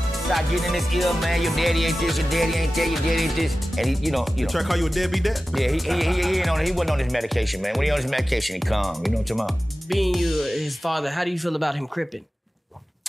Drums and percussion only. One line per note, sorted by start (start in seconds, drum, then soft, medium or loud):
0.03 closed hi-hat soft
0.03 maracas soft
0.14 open hi-hat loud
0.14 maracas loud
0.25 closed hi-hat soft
0.25 maracas soft
0.35 kick loud
0.35 clap loud
0.35 closed hi-hat medium
0.35 ride medium
0.35 maracas medium
0.46 closed hi-hat soft
0.46 maracas soft
0.57 open hi-hat loud
0.57 maracas medium
0.68 closed hi-hat soft
0.68 maracas soft
0.79 kick loud
0.79 closed hi-hat medium
0.79 ride medium
0.79 maracas medium
0.90 closed hi-hat soft
0.90 maracas soft
1.01 open hi-hat loud
1.01 maracas medium
1.12 closed hi-hat soft
1.12 maracas soft
1.23 kick loud
1.23 clap loud
1.23 closed hi-hat medium
1.23 ride medium
1.23 maracas soft
1.33 closed hi-hat soft
1.33 maracas soft
1.44 open hi-hat loud
1.44 maracas medium
1.55 closed hi-hat soft
1.55 maracas soft
1.66 kick loud
1.66 closed hi-hat medium
1.66 ride medium
1.66 maracas soft
1.77 closed hi-hat soft
1.77 maracas soft
1.88 open hi-hat loud
1.88 maracas medium
1.99 closed hi-hat soft
1.99 maracas soft
2.09 kick loud
2.09 clap loud
2.09 closed hi-hat medium
2.09 ride medium
2.09 maracas medium
2.20 closed hi-hat soft
2.20 maracas soft
2.31 open hi-hat loud
2.31 maracas loud
2.42 closed hi-hat soft
2.42 maracas soft
2.53 kick loud
2.53 closed hi-hat medium
2.53 ride medium
2.53 maracas medium
2.64 closed hi-hat soft
2.64 maracas soft
2.74 open hi-hat loud
2.74 maracas loud
2.85 closed hi-hat soft
2.85 maracas soft
2.96 kick loud
2.96 clap loud
2.96 closed hi-hat medium
2.96 ride medium
2.96 maracas soft
3.08 closed hi-hat soft
3.08 maracas soft
3.18 snare medium
3.18 open hi-hat loud
3.18 maracas medium
3.29 snare medium
3.29 closed hi-hat soft
3.29 maracas soft
3.39 kick loud
3.39 closed hi-hat medium
3.39 maracas soft
3.51 closed hi-hat soft
3.51 maracas soft
3.62 closed hi-hat medium
3.62 maracas loud
3.73 closed hi-hat soft
3.73 maracas soft
3.83 kick loud
3.83 closed hi-hat medium
3.83 maracas medium
3.95 closed hi-hat soft
3.95 maracas soft
4.05 closed hi-hat medium
4.05 maracas medium
4.16 closed hi-hat soft
4.16 maracas soft
4.27 kick loud
4.27 closed hi-hat medium
4.27 maracas medium
4.38 closed hi-hat soft
4.38 maracas soft
4.49 closed hi-hat loud
4.49 maracas medium
4.60 closed hi-hat soft
4.60 maracas soft
4.70 kick loud
4.70 closed hi-hat medium
4.70 maracas medium
4.81 closed hi-hat soft
4.81 maracas soft
4.92 closed hi-hat medium
4.92 maracas medium
5.03 closed hi-hat soft
5.03 maracas soft
5.14 kick loud
5.14 closed hi-hat medium
5.14 maracas medium
5.25 closed hi-hat soft
5.25 maracas soft
5.36 closed hi-hat medium
5.36 maracas medium
5.46 closed hi-hat soft
5.46 maracas soft
5.57 kick loud
5.57 closed hi-hat medium
5.57 maracas medium
5.68 closed hi-hat soft
5.68 maracas soft
5.79 closed hi-hat medium
5.79 maracas medium
5.90 closed hi-hat soft
5.90 maracas soft
6.01 kick loud
6.01 closed hi-hat medium
6.01 maracas medium
6.12 closed hi-hat soft
6.12 maracas soft
6.22 closed hi-hat loud
6.22 maracas medium
6.34 closed hi-hat soft
6.34 maracas soft
6.44 kick loud
6.44 closed hi-hat medium
6.44 maracas medium
6.55 closed hi-hat soft
6.55 maracas soft
6.66 closed hi-hat medium
6.66 maracas medium
6.77 closed hi-hat soft
6.77 maracas soft
6.88 kick loud
6.88 closed hi-hat medium
6.99 closed hi-hat soft
7.10 closed hi-hat medium
7.21 closed hi-hat soft
7.31 kick loud
7.31 closed hi-hat medium
7.42 closed hi-hat soft
7.53 closed hi-hat medium
7.64 closed hi-hat soft
7.75 kick loud
7.75 closed hi-hat medium
7.86 closed hi-hat soft
7.97 closed hi-hat medium
8.08 closed hi-hat soft
8.18 kick loud
8.18 closed hi-hat medium
8.29 closed hi-hat soft
8.40 closed hi-hat medium
8.51 closed hi-hat soft
8.62 kick loud
8.62 closed hi-hat medium
8.73 closed hi-hat soft
8.84 closed hi-hat medium
8.94 closed hi-hat soft
9.05 kick loud
9.05 closed hi-hat medium
9.16 closed hi-hat soft
9.27 closed hi-hat medium
9.38 closed hi-hat soft
9.49 kick loud
9.49 closed hi-hat medium
9.60 closed hi-hat soft
9.70 closed hi-hat medium
9.81 closed hi-hat soft
9.92 kick loud
9.92 closed hi-hat medium
10.03 closed hi-hat soft
10.14 kick loud
10.14 crash medium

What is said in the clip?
start getting in his ear, man. Your daddy ain't this. Your daddy ain't that. Your daddy ain't this. And he, you know, you know. try to call you a deadbeat dad? Yeah, he, he, he, he ain't on. He wasn't on his medication, man. When he on his medication, he calm. You know what I'm talking about? Being you his father, how do you feel about him cripping?